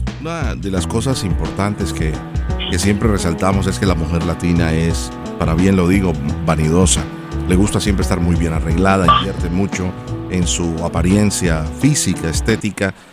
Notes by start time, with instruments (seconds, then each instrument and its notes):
0.07 snare, clap, closed hi-hat
0.41 double bass B1, kick, closed hi-hat
0.63 closed hi-hat
0.77 double bass E2, upright piano E2, closed hi-hat
1.10 upright piano D3, closed hi-hat
1.31 kick
1.45 upright piano E2, snare, clap, closed hi-hat
1.79 double bass D2, upright piano E3, closed hi-hat
2.00 kick
2.14 upright piano E2, closed hi-hat
2.35 kick, closed hi-hat
2.49 upright piano F#3, kick, closed hi-hat
2.69 double bass E2
2.83 upright piano E2, snare, clap, closed hi-hat
3.04 kick
3.19 upright piano G#3, closed hi-hat
3.38 closed hi-hat
3.52 double bass B1, upright piano B2, kick, closed hi-hat
3.86 upright piano D3, kick, closed hi-hat
4.20 upright piano B2, snare, clap, closed hi-hat
4.55 double bass A1, upright piano E3, closed hi-hat
4.90 upright piano B2, kick, closed hi-hat
5.11 closed hi-hat
5.24 upright piano A3, closed hi-hat
5.45 double bass B1, kick
5.59 upright piano B2, snare, clap, closed hi-hat
5.93 double bass B1, upright piano B3, kick, closed hi-hat
6.14 closed hi-hat
6.28 double bass E2, upright piano E2, closed hi-hat
6.49 closed hi-hat
6.62 upright piano D3, closed hi-hat
6.83 kick, snare
6.97 upright piano E2, snare, clap, closed hi-hat
7.31 double bass D2, upright piano E3, closed hi-hat
7.52 kick
7.66 upright piano E2, closed hi-hat
7.86 kick, closed hi-hat
8.01 upright piano F#3, kick, closed hi-hat
8.21 double bass E2
8.35 upright piano E2, kick, closed hi-hat
8.55 kick
8.70 upright piano G#3, kick, closed hi-hat
8.90 snare, closed hi-hat
9.04 double bass B1, upright piano B2, kick, closed hi-hat, crash
9.38 upright piano D3, kick, closed hi-hat
9.72 upright piano B2, snare, clap, closed hi-hat
9.93 double bass A1
10.07 double bass A1, upright piano E3, closed hi-hat
10.42 upright piano B2, kick, closed hi-hat
10.63 closed hi-hat
10.76 upright piano A3, closed hi-hat
10.97 double bass B1, kick
11.11 upright piano B2, snare, clap, closed hi-hat
11.45 double bass D2, upright piano B3, kick, closed hi-hat
11.66 closed hi-hat
11.81 upright piano E2, closed hi-hat
12.13 upright piano D3, closed hi-hat
12.35 kick
12.49 upright piano E2, snare, clap, closed hi-hat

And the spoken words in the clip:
Una de las cosas importantes que, que siempre resaltamos es que la mujer latina es, para bien lo digo, vanidosa. Le gusta siempre estar muy bien arreglada, invierte mucho en su apariencia física, estética,